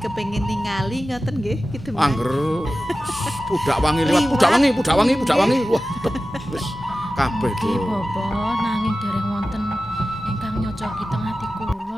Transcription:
0.08 taiko high
0.23 taiko high
0.36 taiko, taiko low-mid, taiko mid, taiko high
0.65 taiko high
0.79 taiko low-mid, taiko mid, taiko high
0.94 taiko high
1.22 taiko low-mid, taiko mid, taiko high
1.37 taiko high
1.50 taiko low-mid, taiko mid, taiko high
1.63 taiko low-mid, taiko mid
1.80 taiko high
1.95 taiko high
2.07 piccolo C#6, taiko, taiko low-mid, taiko mid, taiko high
2.37 taiko high
2.51 taiko high
2.64 piccolo B5, taiko, taiko low-mid, taiko high, high woodblock
2.93 piccolo A5, taiko high, high woodblock
3.07 piccolo A5, taiko high, high woodblock
3.20 piccolo B5, taiko low-mid, taiko high, high woodblock
3.50 taiko high, high woodblock
3.63 taiko low-mid, taiko high, high woodblock
3.78 piccolo F#5, taiko, taiko low-mid, taiko high, high woodblock
3.91 taiko low-mid
4.05 taiko low-mid, taiko high, high woodblock
4.19 taiko low-mid, taiko high, high woodblock
4.33 taiko low-mid, taiko high, high woodblock
4.38 piccolo A5
4.42 piccolo B5
4.52 piccolo A5
4.63 taiko high, high woodblock
4.77 taiko high, high woodblock
4.91 piccolo B5, taiko, taiko mid, taiko high, high woodblock
5.19 taiko high, high woodblock
5.33 taiko high, high woodblock
5.47 taiko mid, taiko high, high woodblock
5.77 piccolo C#6, high woodblock
5.89 taiko mid, taiko high, high woodblock
6.04 taiko, taiko mid, taiko high, high woodblock
6.18 taiko mid
6.33 taiko mid, taiko high, high woodblock
6.47 taiko mid, taiko high, high woodblock
6.55 piccolo C#6
6.61 piccolo B5, taiko mid, taiko high, high woodblock
6.90 taiko high, high woodblock
7.04 taiko high, high woodblock
7.18 piccolo A5, taiko, taiko low-mid, taiko high, high woodblock
7.31 taiko low-mid
7.46 piccolo B5, taiko low-mid, taiko high, high woodblock
7.60 piccolo C#6, taiko high, high woodblock
7.74 piccolo B5, taiko low-mid, taiko high, high woodblock
8.02 taiko low-mid, taiko high, high woodblock
8.16 taiko low-mid, taiko high, high woodblock
8.31 piccolo C#6, taiko rim, taiko, taiko high, high woodblock
8.59 taiko rim, taiko high, high woodblock
8.73 taiko high, high woodblock
8.87 piccolo E6, taiko low-mid, taiko high, high woodblock
9.15 taiko low-mid, taiko high, high woodblock
9.29 taiko high, high woodblock
9.43 piccolo E6, taiko rim, taiko, taiko high, high woodblock
9.71 taiko rim, taiko high, high woodblock
9.73 taiko rim
9.86 taiko high, high woodblock
10.00 taiko low-mid, taiko mid, taiko high, high woodblock
10.28 taiko low-mid, taiko mid, taiko high, high woodblock
10.41 taiko high, high woodblock
10.55 taiko, taiko low-mid, taiko mid, taiko high, high woodblock
10.84 taiko rim, taiko high, high woodblock
10.85 taiko rim
10.99 taiko high, high woodblock
11.11 piccolo E6, taiko low-mid, taiko mid, taiko high, high woodblock
11.42 high woodblock
11.55 taiko high, high woodblock
11.67 piccolo C#6, taiko, taiko low-mid, taiko high, high woodblock

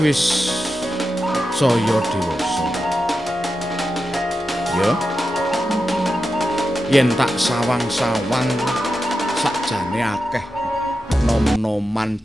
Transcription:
Already playing: analog synth pad F#3 C#4 B4 D#5, felt piano B3 D#4 F#4 G#4 C#5, vibraphone B4
0.04 ride
0.13 closed hi-hat, ride
0.30 snare, closed hi-hat, ride
0.39 snare
0.47 felt piano B3 D#4 F#4 G#4 C#5, vibraphone D#5, closed hi-hat, ride
0.65 snare, closed hi-hat, ride
0.74 ride
0.82 felt piano B3 D#4 F#4 G#4 C#5, vibraphone C#5, closed hi-hat, ride
0.91 snare
1.00 snare, closed hi-hat, ride
1.09 ride
1.17 closed hi-hat, ride
1.26 snare
1.33 felt piano B3 D#4 F#4 G#4 C#5, vibraphone B4, snare, closed hi-hat, ride
1.52 closed hi-hat, ride
1.70 snare, closed hi-hat, open hi-hat
1.79 snare
1.85 felt piano B3 D#4 F#4 G#4 C#5, vibraphone C#5, open hi-hat, ride
2.04 vibraphone D#5, snare, closed hi-hat, ride
2.22 closed hi-hat, ride
2.31 snare
2.39 vibraphone F#5, snare, closed hi-hat, ride
2.57 closed hi-hat, ride
2.66 snare
2.73 analog synth pad F3 G#4, felt piano C#4 F4 G#4 A#4 D#5, vibraphone F5, snare, closed hi-hat, ride
2.83 ride
2.92 closed hi-hat, ride
3.09 snare, closed hi-hat, ride
3.18 snare
3.26 felt piano C#4 F4 G#4 A#4 D#5, vibraphone F5, closed hi-hat, ride
3.44 vibraphone G#5, snare, closed hi-hat, ride
3.53 ride
3.61 felt piano C#4 F4 G#4 A#4 D#5, closed hi-hat, ride
3.70 snare
3.79 vibraphone G5, snare, closed hi-hat, ride
3.88 ride
3.96 snare, closed hi-hat, ride
4.05 snare
4.12 felt piano C#4 F4 G#4 A#4 D#5, vibraphone F5, snare, closed hi-hat, ride
4.31 closed hi-hat, ride
4.40 ride
4.48 vibraphone F5, snare, closed hi-hat, open hi-hat
4.58 snare
4.65 felt piano C#4 F4 G#4 A#4 D#5, vibraphone G#5, open hi-hat, ride
4.84 snare, closed hi-hat, ride
5.00 felt piano C#4 F4 G#4 A#4 D#5, closed hi-hat, ride
5.10 snare
5.18 snare, closed hi-hat, ride
5.28 closed hi-hat
5.35 felt piano C#4 F4 G#4 A#4 D#5, vibraphone C#5, closed hi-hat, ride
5.45 snare
5.52 felt piano F#3 A#3 C#4 D#4 G#4, analog synth pad F#3 A#4, snare, closed hi-hat, ride, riser
5.62 ride
5.71 snare, closed hi-hat, ride
5.88 snare, closed hi-hat, ride
5.97 snare
6.05 felt piano F#3 A#3 C#4 D#4 G#4, vibraphone D#5, snare, closed hi-hat, ride
6.23 snare, closed hi-hat, ride
6.32 ride
6.40 felt piano F#3 A#3 C#4 D#4 G#4, vibraphone C#5, snare, closed hi-hat, ride
6.50 snare
6.58 snare, closed hi-hat, ride
6.67 ride
6.76 snare, closed hi-hat, ride
6.85 snare
6.91 felt piano F#3 A#3 C#4 D#4 G#4, vibraphone A#4, snare, closed hi-hat, ride
7.10 snare, closed hi-hat, ride
7.28 snare, closed hi-hat, open hi-hat
7.37 snare
7.44 felt piano F#3 A#3 C#4 D#4 G#4, vibraphone C5, snare, open hi-hat, ride
7.63 snare, closed hi-hat, ride
7.80 snare, closed hi-hat, ride
7.89 snare
7.97 vibraphone C#5, snare, closed hi-hat, ride
8.15 vibraphone D5, snare, closed hi-hat, ride
8.24 snare
8.31 felt piano G3 B3 D4 E4 A4, analog synth pad G3 D4 A4 B4, snare, closed hi-hat, ride
8.41 snare, ride
8.50 snare, closed hi-hat, ride
8.59 snare
8.67 snare, closed hi-hat, ride
8.76 snare
8.84 felt piano G3 B3 D4 E4 A4, snare, closed hi-hat, ride
8.94 snare
9.02 snare, closed hi-hat, ride
9.11 snare, ride
9.19 felt piano G3 B3 D4 E4 A4, snare, closed hi-hat, ride
9.29 snare
9.37 snare, closed hi-hat, ride
9.46 snare, ride
9.54 snare, closed hi-hat, ride
9.63 snare
10.42 swell
11.10 detuned saw bass C#2, analog synth pad F#3 C#4 D#4 B4, felt piano B3 D#4 F#4 G#4 C#5, kick, closed hi-hat, crash, ride
11.21 ride, tambourine
11.29 closed hi-hat, ride, tambourine
11.46 vibraphone F#5, snare, closed hi-hat, ride

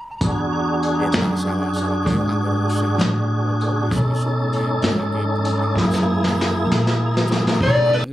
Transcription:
0.21 upright bass E2, tonewheel organ D4 F#4 G#4, kick, closed hi-hat
0.83 closed hi-hat
1.12 upright bass F#2, snare, closed hi-hat
1.76 closed hi-hat
2.06 upright bass G#2, kick, closed hi-hat
2.69 closed hi-hat
2.98 upright bass A2, snare, closed hi-hat
3.61 closed hi-hat
3.91 upright bass B2, tonewheel organ C#4 D#4 A4, kick, closed hi-hat
4.53 closed hi-hat
4.82 upright bass G#2, snare, closed hi-hat
5.45 closed hi-hat
5.75 upright bass F#2, tonewheel organ A#3 E4 G#4, kick, snare
5.93 snare
6.24 snare
6.41 snare
6.67 upright bass A#2
6.72 snare
6.87 snare
7.17 snare
7.32 snare
7.47 snare
7.61 upright bass B2, tonewheel organ C#3 D#4 A4, electric slide guitar D5, kick, ride
7.93 electric slide guitar B4, ride

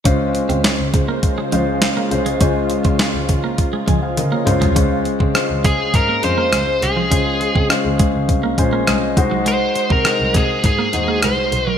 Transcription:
0.04 double bass C#2, analog synth pad C#3 G#3 F4 C5, grand piano G#3 C#4 F4 C5, clean electric guitar C#4, kick, closed hi-hat
0.35 muted clean electric guitar stroke, closed hi-hat
0.49 double bass C#2, clean electric guitar C4, closed hi-hat
0.64 clean electric guitar C#4, snare, closed hi-hat
0.79 double bass C#2
0.94 double bass C#3, muted clean electric guitar stroke, kick, closed hi-hat
1.08 clean electric guitar A#3
1.23 muted clean electric guitar stroke, kick, closed hi-hat
1.38 clean electric guitar G#3
1.52 double bass C#2, clean electric guitar F3, grand piano G#3 C#4 F4 C5, closed hi-hat
1.82 snare, closed hi-hat
1.97 clean electric guitar A#3
2.10 double bass C2, grand piano G#3 C#4 F4 C5, muted clean electric guitar stroke, closed hi-hat
2.26 clean electric guitar G#3, closed hi-hat
2.40 double bass C#2, grand piano G#3 C#4 F4 C5, clean electric guitar C#4, kick, closed hi-hat
2.70 muted clean electric guitar stroke, closed hi-hat
2.84 double bass C#2, clean electric guitar C4, kick, closed hi-hat
2.99 clean electric guitar C#4, snare, closed hi-hat
3.14 double bass C#2
3.29 double bass C#3, muted clean electric guitar stroke, kick, closed hi-hat
3.44 clean electric guitar A#3
3.58 muted clean electric guitar stroke, kick, closed hi-hat
3.73 clean electric guitar G#3
3.88 double bass C#2, clean electric guitar F3, grand piano D#5 G#5, kick, closed hi-hat
4.03 grand piano C5 F5
4.17 double bass C#3, grand piano A#4 D#5, closed hi-hat, high tom
4.31 clean electric guitar A#3, grand piano G#4 C#5
4.45 double bass C#2, grand piano G#3 C#4 F4 C5, analog synth pad F4, muted clean electric guitar stroke, closed hi-hat, mid tom
4.61 double bass C2, clean electric guitar G#3, closed hi-hat, floor tom
4.75 double bass C#2, grand piano G#3 C#4 F4 C5, clean electric guitar C#4, kick, closed hi-hat
5.05 muted clean electric guitar stroke, closed hi-hat
5.20 double bass C#3, clean electric guitar C4, kick
5.34 grand piano G#3 C#4 F4 C5, cross-stick, closed hi-hat
5.49 double bass C#2
5.64 double bass C#3, clean electric guitar G#3, lead electric guitar G#4, kick, closed hi-hat
5.94 double bass G#2, lead electric guitar A#4, kick, closed hi-hat
6.09 clean electric guitar A#3
6.23 double bass F2, grand piano G#3 C#4 F4 C5, lead electric guitar C5, muted clean electric guitar stroke, closed hi-hat
6.38 clean electric guitar A#3
6.52 double bass C#2, clean electric guitar G#3, cross-stick, closed hi-hat
6.67 muted clean electric guitar stroke
6.82 double bass C2, lead electric guitar G#4, closed hi-hat
6.97 clean electric guitar F3
7.10 double bass C#2, grand piano G#3 C#4 F4 C5, clean electric guitar C#4, kick, closed hi-hat
7.40 muted clean electric guitar stroke, closed hi-hat
7.55 double bass C#3, clean electric guitar C4, kick
7.69 grand piano G#3 C#4 F4 C5, cross-stick, closed hi-hat
7.85 double bass C#2
7.99 clean electric guitar G#3, kick, closed hi-hat
8.14 double bass C#2
8.29 double bass C2, kick, closed hi-hat
8.43 clean electric guitar A#3
8.58 double bass A#1, grand piano G#3 C#4 F4 C5 G#5, muted clean electric guitar stroke, kick, closed hi-hat
8.73 clean electric guitar A#3
8.87 double bass C2, clean electric guitar G#3, grand piano D#5, cross-stick, closed hi-hat
9.02 muted clean electric guitar stroke
9.17 double bass C2, grand piano G#3 D#4 F#4 C5, kick, closed hi-hat
9.31 clean electric guitar F#3
9.46 clean electric guitar G#3, lead electric guitar C5, closed hi-hat
9.75 muted clean electric guitar stroke, closed hi-hat
9.90 double bass C3, clean electric guitar C4, lead electric guitar A#4, kick
10.05 grand piano G#3 D#4 F#4 C5, cross-stick, closed hi-hat
10.20 double bass C2
10.34 double bass C3, clean electric guitar G#3, lead electric guitar G#4, kick, closed hi-hat
10.64 double bass G#2, lead electric guitar G#4, kick, closed hi-hat
10.79 clean electric guitar A#3
10.93 double bass D#2, grand piano G#3 D#4 F#4 C5, muted clean electric guitar stroke, closed hi-hat
11.08 clean electric guitar A#3
11.22 double bass C2, clean electric guitar G#3, lead electric guitar C5, cross-stick, closed hi-hat
11.37 muted clean electric guitar stroke
11.52 double bass B1, closed hi-hat
11.67 clean electric guitar F#3, lead electric guitar A#4

